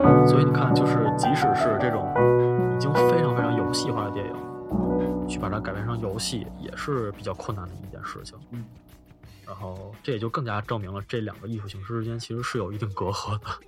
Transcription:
0.04 B2 D3 F#3 B3
0.70 F#3 B3 D4
1.05 A5
1.23 G5
1.42 F#5
1.60 E5
1.79 D5
2.16 B2 F#4 B4
2.58 F#3
2.95 B3 F#4 B4
3.38 D4
4.71 B1 F#2
4.78 F#3
4.82 B3
4.86 D4 B4

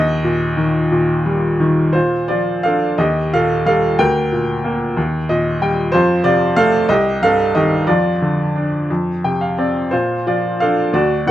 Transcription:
Already playing: D#2 D#5
0.24 A#2
0.57 D#3
0.91 A#2
1.26 G3
1.60 D#3
1.93 A#2 F4 C5
2.28 F3 F4 D5
2.63 D4 A4 F5
2.98 D#2 G4 D#5
3.33 A#2 A4 F5
3.66 G3 A4 F5
3.99 D2 A#4 G5
4.32 A#2
4.65 A#3
4.97 D#2
5.29 A#2 D#5
5.62 G3 G5
5.92 F2 F4 C5
6.24 C3 F4 D5
6.56 A3 A4 F5
6.89 C2 G4 D#5
7.22 G2 A4 F5
7.55 D#3 G4 D#5
7.87 F2 F4 D5
8.22 D3
8.56 D4
8.90 F2
9.24 C3 G5
9.41 F5
9.58 C4 D5
9.91 A#2 F4 C5
10.27 F3 F4 D5
10.60 D4 A4 F5
10.93 D2 F#4 D5
11.27 A2

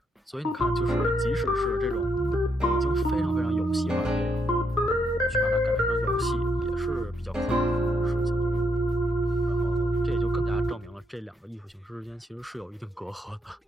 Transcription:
0.45 D#4
0.60 A#1 F4
0.88 G#3 C4 D4
1.00 G#4
1.05 A#4
1.46 G1 G4
1.91 F4
2.03 A#1
2.17 C#2
2.32 C2 G4
2.60 G3 A#3 D#4 F4
3.05 D#4
3.18 F2
3.89 G#3 C4 D4
4.04 A#1 G#3 C4 D4
4.49 F4
4.77 G#4
4.88 F1 A4 A#4
5.20 C5
5.33 A1 C5
5.76 A#1 A#4
6.07 G4
6.19 B1 F4
6.62 F1
7.34 G#3 C4 D4
7.47 A#1 G#3 C4 F4
7.52 D4

